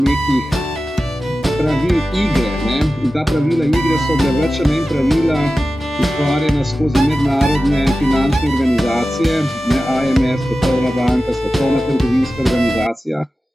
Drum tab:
CC |----------------|----------------|----------------|----------------|
HH |----p-------p---|----p-------p---|----p-------p---|----p-------p---|
SD |o-o-o-ooo-o-o-oo|o-o-o-ooo-o-o-oo|o-o-o-ooo-o-o-oo|o-o-o-ooo-o-o-oo|
BD |o---o---o---o---|o---o---o---o---|o---o---o---o---|o---o---o---o---|

CC |----------------|x---------------|----------------|
HH |----p-------p---|----p-------p---|----p-------p---|
SD |o-o-o-ooo-o-o-oo|o-o-o-ooo-o-o-oo|o-o-o-ooo-o-o-oo|
BD |o---o---o---o---|o---o---o---o---|o---o---o---o---|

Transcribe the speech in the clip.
nekih pravil igre. Ne? Ta pravila igre so bile več ali manj pravila ustvarjena skozi mednarodne finančne organizacije, ne? IMF, Svetovna banka, Svetovna trgovinska organizacija.